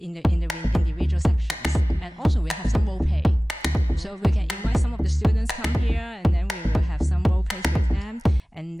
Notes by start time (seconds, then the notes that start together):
0.25 D2, kick
0.50 finger snap
0.64 A1
0.75 kick
1.00 D2
1.25 D2, kick
1.50 finger snap
1.65 D2, finger snap
1.75 kick
1.90 D2
2.25 D2, kick
2.50 finger snap
2.64 A1
2.75 kick
3.00 D2
3.25 D2, kick
3.50 finger snap
3.64 D2, finger snap
3.75 kick
3.89 D2
4.25 D2, kick
4.50 finger snap
4.64 A1
4.75 kick
4.99 D2
5.25 D2, kick
5.50 finger snap
5.64 D2, finger snap
5.75 kick
5.89 D2
6.25 D2, kick
6.50 finger snap
6.65 A1
6.75 kick
7.00 D2
7.25 D2, kick
7.50 finger snap
7.65 D2, finger snap
7.75 kick
7.90 D2
8.25 D2, kick